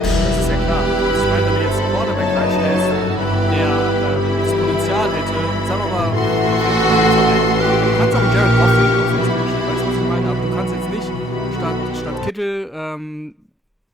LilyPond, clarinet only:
\new Staff \with { instrumentName = "Clarinet" } { \time 3/4 \key e \minor \tempo 4 = 59 b'4. c''8 cis''16 dis''16 cis''16 a'16 | b'4 g'4. r8 | a'4. b'8 ais'4 | g'4 fis'4 g'16 a'16 b'16 c''16 | }